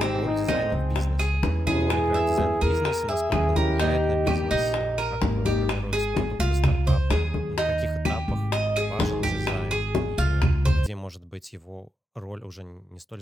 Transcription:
Already playing: upright bass G#1
0.01 steel-string acoustic guitar D#3 G#3 C4 D#4 G#4, cuban tres C4, muted trumpet G4, high bongo, high conga
0.25 muted trumpet D#4, high conga
0.48 steel-string acoustic guitar G#3 C4 D#4 G#4, muted trumpet C4, cuban tres D#4, high bongo, high conga, claves
0.72 upright bass C#2, high bongo, high conga
0.95 muted steel-string acoustic guitar stroke, high bongo, high conga
1.19 cuban tres G#4, high bongo, high conga, claves
1.43 upright bass E2, steel-string acoustic guitar E3 G#3 C#4 E4, high bongo, low bongo, high conga
1.66 steel-string acoustic guitar E3 G#3 C#4 E4, cuban tres G#4, high bongo, high conga
1.90 steel-string acoustic guitar B2 E3 G#3 B3 E4, muted trumpet G#4, high bongo, high conga, claves
2.14 cuban tres E5, high conga
2.37 steel-string acoustic guitar E3 G#3 B3 E4, high bongo, high conga
2.61 upright bass E2, cuban tres G#4, muted trumpet A#4, high conga
2.85 muted steel-string acoustic guitar stroke, high bongo, high conga, claves
3.09 muted trumpet G#4, cuban tres E5, high conga
3.32 upright bass D#2, steel-string acoustic guitar E3 G#3 C#4 E4, muted trumpet G#4, high bongo, low bongo, high conga, claves
3.55 steel-string acoustic guitar G#3 C#4 E4, muted trumpet G4, cuban tres A#4, high conga
3.79 steel-string acoustic guitar D#3 G3 A#3 D#4 G4, cuban tres D#4, high bongo, high conga
4.04 high conga
4.26 steel-string acoustic guitar G3 A#3 D#4 G4, cuban tres G4, high bongo, high conga, claves
4.51 upright bass A#1, cuban tres D#4, high bongo, high conga
4.74 muted steel-string acoustic guitar stroke, high bongo, high conga
4.98 cuban tres A#4, high bongo, high conga, claves
5.21 upright bass G#1, steel-string acoustic guitar G3 A#3 D#4 G4, high bongo, low bongo, high conga
5.45 steel-string acoustic guitar G3 A#3 D#4 G4, cuban tres G4, high bongo, high conga
5.69 high bongo, high conga, claves
5.93 cuban tres G#4, high bongo, high conga
6.17 high bongo, high conga
6.39 upright bass C#2, cuban tres F4, high bongo, high conga
6.64 high bongo, high conga, low conga, claves
6.87 cuban tres C5, high conga, low conga
7.10 upright bass D#2, cuban tres G#4, high bongo, low bongo, high conga, claves
7.34 high bongo, high conga
7.58 cuban tres D#4, high bongo, high conga
7.82 high conga
8.05 cuban tres G4, high bongo, high conga, claves
8.28 upright bass G#1, high bongo, high conga
8.52 cuban tres D#5, high bongo, high conga
8.76 cuban tres G#4, high bongo, high conga, claves
8.99 upright bass G#1, high bongo, low bongo, high conga
9.23 cuban tres G4, high bongo, high conga
9.47 high bongo, high conga, claves
9.71 cuban tres G#4, high bongo, high conga
9.95 high bongo, high conga
10.18 upright bass C#2, cuban tres F4, high bongo, high conga
10.42 high bongo, high conga, low conga, claves
10.65 cuban tres C5, high conga, low conga

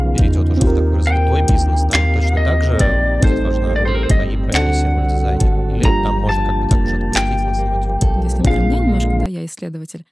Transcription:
Already playing: analog synth bass B1, clean electric guitar C#3 F3, tonewheel organ D#3 B3 C#4 F4, fm electric piano B3 D#4 F4 G#4, lead electric guitar F5
0.18 analog synth bass E2, clean electric guitar D#4, kick, closed hi-hat
0.57 fm electric piano C4 F4, tonewheel organ G4
0.61 analog synth bass D#2, clean electric guitar D#3, tonewheel organ A#3 C4 D#4, fm electric piano G4, kick, closed hi-hat
0.67 fm electric piano A#4
1.06 clean electric guitar C4, lead electric guitar G5
1.48 analog synth bass D2, clean electric guitar A#3, kick, closed hi-hat
1.91 analog synth bass D#2, clean electric guitar C4, lead electric guitar F5, clap, closed hi-hat
2.36 clean electric guitar A#3, lead electric guitar D#5
2.79 analog synth bass A#1, clean electric guitar G4, lead electric guitar D5, kick, closed hi-hat
3.21 analog synth bass A1, clean electric guitar A2, tonewheel organ G3, fm electric piano C4 D#4 G4, lead electric guitar C5, kick, closed hi-hat
3.25 fm electric piano A4
3.66 clean electric guitar A#3
3.76 lead electric guitar D5
3.85 clean electric guitar C4, lead electric guitar C5
3.95 lead electric guitar A#4
4.03 lead electric guitar C5
4.09 analog synth bass G1, clean electric guitar G3, lead electric guitar D#5, kick, closed hi-hat
4.51 analog synth bass D2, clean electric guitar D3, tonewheel organ D3 F#4, fm electric piano C4 D4 D#4, lead electric guitar F#5, clap, closed hi-hat
4.56 fm electric piano A4
4.61 fm electric piano F#4
4.98 analog synth bass C2, clean electric guitar C4
5.40 analog synth bass G#1, clean electric guitar A4, kick, closed hi-hat
5.79 tonewheel organ F3 A#3 G4, fm electric piano A#3 D4, closed hi-hat
5.83 analog synth bass G1, clean electric guitar G3, fm electric piano F4, lead electric guitar A#5, kick
5.88 fm electric piano G4
6.27 clean electric guitar F4, lead electric guitar A5
6.71 analog synth bass F1, clean electric guitar A#3, kick, closed hi-hat
7.13 analog synth bass G1, clean electric guitar F4, lead electric guitar G5, clap, closed hi-hat
7.59 clean electric guitar A#3
8.01 analog synth bass B1, clean electric guitar A4, kick, closed hi-hat
8.41 fm electric piano C4 D4, kick, closed hi-hat
8.45 analog synth bass A#1, clean electric guitar A#2, tonewheel organ D3 G#3 F4, fm electric piano F4, lead electric guitar F5
8.50 fm electric piano G#4
8.88 clean electric guitar G#3

